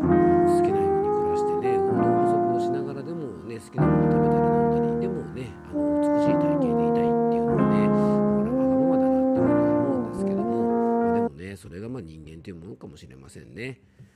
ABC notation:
X:1
M:4/4
L:1/8
Q:"Swing" 1/4=64
K:Eb
V:1 name="Trombone"
F G A G F2 z2 | B,3 z D2 B,2 | A,2 C2 D G, B,2 |]
V:2 name="Grand piano"
z8 | z8 | z6 (3F A B |]
V:3 name="Grand piano" clef=bass
[F,,E,F,A,E]4 [B,,F,A,_CD]4 | [E,,E,F,G,D]4- [E,,E,F,G,D] [E,F,C]3 | [D,,D,F,A,C]4 [B,,F,B,CD]4 |]